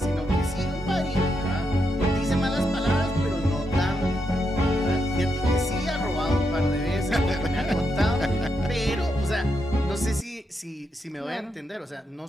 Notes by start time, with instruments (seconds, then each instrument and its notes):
Already playing: detuned saw bass F#1, analog synth pad F#3 F#4 B4 D5, french horn section B3 D4, violin section F#5
0.00 cello section F#2, analog synth bass F#2, violin section D4, viola section D4, synth pluck B4
0.29 double bass section F#1, analog synth bass F#2, cello section F#2, synth pluck F#3, french horn section A3 C#4, viola section C#4, analog synth pad A4 C#5, violin section A4 F#5, taiko
0.57 double bass section F#1, cello section F#2, analog synth bass F#3, synth pluck C#4, viola section C#4, violin section F#4
0.86 double bass section F#1, cello section F#2, analog synth bass F#3, viola section C#4, synth pluck C#4, violin section C#4
1.15 double bass section F#1, analog synth bass F#2, cello section F#2, synth pluck F#3, viola section C#4, violin section A4, taiko
1.44 double bass section F#1, analog synth bass F#2, cello section F#2, synth pluck A3, viola section C#4, violin section F#4
1.72 double bass section F#1, analog synth bass F#2, cello section F#2, viola section C#4, violin section C#4, synth pluck F#4
1.99 double bass section F#1, detuned saw bass F#1, cello section F#2, analog synth bass F#2, analog synth pad A3 E4, synth pluck A3, viola section C#4, violin section A4 E5, taiko
2.29 double bass section F#1, cello section F#2, analog synth bass F#3, viola section C#4, synth pluck E4, violin section E4
2.58 double bass section F#1, cello section F#2, analog synth bass F#3, viola section C#4, violin section C#4, synth pluck E4
2.86 double bass section F#1, cello section F#2, analog synth bass F#2, synth pluck A3, viola section C#4, violin section A4, taiko high
3.15 double bass section F#1, cello section F#2, analog synth bass F#2, synth pluck C#4, viola section C#4, violin section E4, taiko mid
3.44 double bass section F#1, cello section F#2, analog synth bass F#2, viola section C#4, violin section C#4, synth pluck A4, taiko low
3.72 double bass section F#1, cello section F#2, analog synth bass F#2, analog synth pad F#3 F#4, synth pluck F#3, french horn section A3 C#4, viola section C#4, violin section A4 F#5, taiko
4.00 double bass section F#1, cello section F#2, analog synth bass F#3, viola section C#4, synth pluck C#4, violin section F#4
4.28 double bass section F#1, cello section F#2, analog synth bass F#3, viola section C#4, synth pluck C#4, violin section C#4
4.57 double bass section F#1, cello section F#2, analog synth bass F#2, synth pluck F#3, viola section C#4, violin section A4, taiko
4.86 double bass section F#1, cello section F#2, analog synth bass F#2, synth pluck A3, viola section C#4, violin section F#4
5.14 double bass section F#1, cello section F#2, analog synth bass F#2, viola section C#4, violin section C#4, synth pluck F#4
5.42 double bass section F#1, cello section F#2, analog synth bass F#2, synth pluck B3, french horn section B3 D4, viola section D4, analog synth pad B4 D5, violin section B4, taiko
5.71 double bass section F#1, cello section F#2, analog synth bass F#3, viola section D4, synth pluck F#4, violin section F#4
6.00 double bass section F#1, cello section F#2, analog synth bass F#3, viola section D4, synth pluck F#4
6.04 violin section D4
6.28 double bass section F#1, cello section F#2, analog synth bass F#2, synth pluck B3, viola section D4, violin section B4, taiko
6.57 double bass section F#1, cello section F#2, analog synth bass F#2, viola section D4, synth pluck D4, violin section F#4
6.86 double bass section F#1, cello section F#2, analog synth bass F#2, viola section D4, violin section D4, synth pluck B4
7.14 double bass section F#1, detuned saw bass F#1, cello section F#2, analog synth bass F#2, synth pluck F#3, french horn section A3 C#4, viola section C#4, analog synth pad A4 C#5, violin section A4 F#5, taiko
7.43 double bass section F#1, cello section F#2, analog synth bass F#3, viola section C#4, synth pluck C#4, violin section F#4
7.72 double bass section F#1, cello section F#2, analog synth bass F#3, synth pluck C#4, violin section C#4, viola section C#4
8.00 double bass section F#1, analog synth bass F#2, cello section F#2, synth pluck F#3, viola section C#4, violin section A4, taiko
8.29 double bass section F#1, cello section F#2, analog synth bass F#2, synth pluck A3, viola section C#4, violin section F#4
8.57 double bass section F#1, analog synth bass F#2, cello section F#2, viola section C#4, violin section C#4, synth pluck F#4
8.85 cello section C#2, double bass section C#2, analog synth bass C#2, detuned saw bass C#2, synth pluck C#3, analog synth pad G#3 F4 G#4, french horn section G#3 F4, viola section C#4, violin section G#4 F5, taiko
9.15 cello section C#2, double bass section C#2, analog synth bass C#3, synth pluck G#3, viola section C#4, violin section F4
9.43 cello section C#2, double bass section C#2, analog synth bass C#3, synth pluck G#3, violin section C#4, viola section C#4
9.72 double bass section C#2, cello section C#2, analog synth bass C#2, synth pluck C#3, viola section C#4, violin section G#4, taiko high
10.01 double bass section C#2, analog synth bass C#2, cello section C#2, synth pluck F3, viola section C#4, violin section F4, taiko high